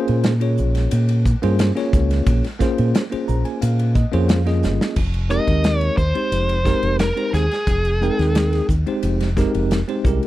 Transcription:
Already playing: A#3 C#4 F4 G#4 C5
0.08 A#2, ride
0.24 snare, hi-hat pedal, ride
0.40 A#3 C#4 F4 G#4 C#5, ride
0.58 A#1, hi-hat pedal
0.75 snare, ride
0.91 A#2, hi-hat pedal, ride
1.08 ride
1.25 kick, hi-hat pedal
1.42 G2 A#3 C#4 F4 G#4 C5, ride
1.59 snare, hi-hat pedal, ride
1.75 A#3 C#4 F4 G#4 C#5, snare, ride
1.93 C#2, kick, hi-hat pedal
2.11 snare, ride
2.26 A#1, kick, hi-hat pedal, ride
2.44 snare, ride
2.59 A#3 C#4 F4 G#4 C5, muted fingered electric bass stroke, kick, snare, hi-hat pedal
2.78 A#2, ride
2.95 snare, hi-hat pedal, ride
3.10 A#3 C#4 F4 G#4 C5, muted fingered electric bass stroke, ride
3.28 A#1 A#5, hi-hat pedal
3.45 G#5, ride
3.62 A#2 F5, hi-hat pedal, ride
3.79 ride
3.95 D#5, kick, hi-hat pedal
4.12 F2 A#3 C#4 F4 G#4 C5 C#5, ride
4.28 F5, snare, hi-hat pedal, ride
4.46 A#3 C#4 F4 G#4 D#5, snare, ride
4.63 G1, snare, hi-hat pedal
4.81 snare
4.96 F1, kick, crash
5.14 ride
5.29 G#3 C4 D#4 G4 A#4 D#5, hi-hat pedal
5.48 D#2, kick, ride
5.64 snare, hi-hat pedal, ride
5.79 C#5, ride
5.97 D#2 C5, kick, hi-hat pedal
6.15 G#3 C4 D#4 G4 C5, ride
6.32 F1, hi-hat pedal, ride
6.49 ride
6.64 G#3 C4 D#4 G4 A#4, kick, snare, hi-hat pedal
6.83 F1, ride
6.99 A#4, snare, hi-hat pedal, ride
7.16 G#3 C4 D#4 G4 C5, ride
7.33 D#2 G#4, snare, hi-hat pedal
7.51 snare, ride
7.67 F1, kick, hi-hat pedal, ride
7.85 ride
8.01 G#3 C4 D#4 A#4 G5, hi-hat pedal
8.19 D#2, snare, ride
8.35 snare, hi-hat pedal, ride
8.53 snare, ride
8.69 D#2, kick, hi-hat pedal
8.86 G#3 C4 D#4 G4 C5, ride
9.03 F1, hi-hat pedal, ride
9.20 snare, ride
9.37 G#3 C4 D#4 G4 A#4, kick, snare, hi-hat pedal
9.54 F1, ride
9.71 snare, hi-hat pedal, ride
9.88 G#3 C4 D#4 G4 C5, ride
10.04 C2 G#3 C#4 E4 G4 A#4, kick, hi-hat pedal
10.23 ride

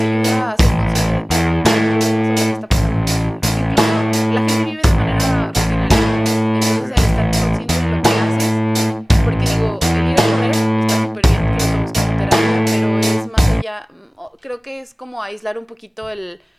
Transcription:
Already playing: A2
0.24 closed hi-hat
0.59 A1, kick, closed hi-hat
0.95 closed hi-hat
1.30 E2, closed hi-hat
1.65 A2, snare, closed hi-hat
2.01 closed hi-hat
2.37 closed hi-hat
2.71 A1, kick, closed hi-hat
3.07 closed hi-hat
3.43 A1, closed hi-hat
3.77 A2, snare, closed hi-hat
4.13 closed hi-hat
4.48 closed hi-hat
4.84 A1, kick, closed hi-hat
5.20 closed hi-hat
5.55 A1, closed hi-hat
5.90 A2, kick, snare, closed hi-hat
6.26 closed hi-hat
6.62 closed hi-hat
6.97 A1, kick, closed hi-hat
7.33 closed hi-hat
7.69 E2, closed hi-hat
8.04 A2, snare, closed hi-hat
8.40 closed hi-hat
8.75 closed hi-hat
9.10 A1, kick, closed hi-hat
9.46 closed hi-hat
9.81 E2, closed hi-hat
10.17 A2, snare, closed hi-hat
10.53 closed hi-hat
10.89 closed hi-hat
11.24 A1, kick, closed hi-hat
11.59 closed hi-hat
11.95 A1, closed hi-hat
12.31 A2, snare, closed hi-hat
12.67 closed hi-hat
13.03 closed hi-hat
13.37 A1, kick, closed hi-hat

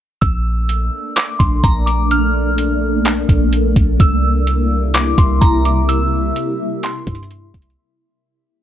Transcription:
0.21 A#1 A3 A#3 D4 E6, kick, closed hi-hat
0.69 closed hi-hat
1.16 D6, clap, closed hi-hat
1.39 A#1 C6, kick, closed hi-hat
1.64 A#1 A#5, kick, closed hi-hat
1.86 D6, closed hi-hat
2.11 F6, closed hi-hat
2.58 closed hi-hat
3.05 clap, closed hi-hat
3.29 A#1, kick, closed hi-hat
3.53 closed hi-hat
3.76 A#1, kick, closed hi-hat
4.00 C2 C3 G3 E4 E6, kick, closed hi-hat
4.47 closed hi-hat
4.94 D6, clap, closed hi-hat
5.18 C2 C6, kick, closed hi-hat
5.41 C2 A#5, kick, closed hi-hat
5.65 D6, closed hi-hat
5.89 E6, closed hi-hat
6.36 closed hi-hat
6.83 C6, clap, closed hi-hat
7.07 G2, kick, closed hi-hat
7.15 closed hi-hat
7.23 closed hi-hat
7.31 closed hi-hat
7.54 C2, kick, closed hi-hat
7.62 closed hi-hat
7.70 closed hi-hat

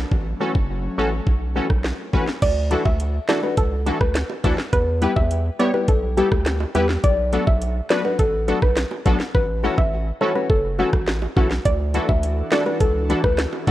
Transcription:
0.11 A1 F#3 A3 C#4, kick
0.40 E3 A3 C#4 F#4 A4
0.55 F#1, kick
0.97 A1 E3 A3 C#4 F#4 A4
1.27 B1, kick
1.55 E3 A3 C#4 F#4 A4
1.70 B1, muted nylon-string guitar stroke, kick, cross-stick
1.84 snare
2.13 A1 E3 A3 C#4 F#4 B4, kick
2.28 snare
2.42 D2 D5, kick, closed hi-hat, crash
2.71 E3 A3 D4 E4 F#4 A4, closed hi-hat
2.85 D2 E5, kick, high bongo
3.00 closed hi-hat
3.28 E3 A3 D4 E4 F#4 A4 D5, snare, closed hi-hat
3.43 E3 A3 D4 F#4 B4, high bongo
3.57 C#2 A4, kick, closed hi-hat
3.86 E3 A3 D4 E4 F#4 A4, closed hi-hat, high bongo
4.00 D2 B4, muted nylon-string guitar stroke, kick, cross-stick
4.15 snare, closed hi-hat, high bongo
4.30 high bongo
4.44 D2 E3 A3 D4 E4 F#4 A4, kick, closed hi-hat, low bongo
4.58 muted nylon-string guitar stroke, snare
4.73 E2 B4, kick, closed hi-hat
5.01 G3 B3 E4 G4 B4, closed hi-hat
5.16 E2 E5, kick, high bongo
5.31 closed hi-hat
5.59 G3 B3 E4 G4 C#5 D5, closed hi-hat
5.73 G3 B3 E4 G4 B4, high bongo
5.88 B1 A4, kick, closed hi-hat
6.17 G3 B3 E4 G4 A4, closed hi-hat, high bongo
6.31 D2, muted nylon-string guitar stroke, kick, cross-stick
6.46 snare, closed hi-hat, high bongo
6.60 high bongo
6.74 E2 G3 B3 E4 G4 B4, closed hi-hat, low bongo
6.89 muted nylon-string guitar stroke, snare
7.04 B1 D5, kick, closed hi-hat
7.32 F#3 A3 B3 D4 F#4 A4, closed hi-hat
7.47 B1 E5, kick, high bongo
7.62 closed hi-hat
7.90 F#3 A3 B3 D4 F#4 B4 D5, snare, closed hi-hat
8.04 F#3 A3 D4 F#4 B4, high bongo
8.19 A1 A4, kick, closed hi-hat
8.47 F#3 A3 B3 D4 F#4 A4, closed hi-hat, high bongo
8.62 B1 B4, muted nylon-string guitar stroke, kick, cross-stick
8.76 snare, closed hi-hat, high bongo
8.91 high bongo
9.05 B1 F#3 A3 B3 D4 F#4 A4, kick, closed hi-hat, low bongo
9.20 muted nylon-string guitar stroke, snare
9.34 A1 B4, kick
9.63 E3 A3 C#4 E4 F#4 A4
9.78 A1 E5, kick, high bongo
10.21 E3 A3 C#4 E4 F#4 A4 C#5, low bongo
10.35 E3 A3 C#4 F#4 B4, high bongo
10.50 F#1 A4, kick
10.78 E3 A3 C#4 E4 F#4 A4, high bongo
10.93 A1, muted nylon-string guitar stroke, kick, cross-stick
11.07 snare, high bongo
11.22 high bongo
11.36 B1 E3 A3 C#4 E4 F#4 A4, kick, low bongo
11.50 muted nylon-string guitar stroke, snare
11.65 D2 E3 D4 E4 F#4 A4 D5, kick, closed hi-hat
11.94 E3 A3 D4 E4 F#4 A4, closed hi-hat
12.09 D2 E5, kick, high bongo
12.23 closed hi-hat
12.51 E3 A3 D4 E4 F#4 A4 D5, snare, closed hi-hat
12.66 E3 A3 D4 F#4 B4, high bongo
12.80 C#2 A4, kick, closed hi-hat
13.09 E3 A3 D4 E4 F#4 A4, closed hi-hat, high bongo
13.24 D2 B4, muted nylon-string guitar stroke, kick, cross-stick
13.38 snare, closed hi-hat, high bongo
13.53 high bongo
13.67 D2 E3 A3 D4 E4 F#4 A4, kick, closed hi-hat, low bongo

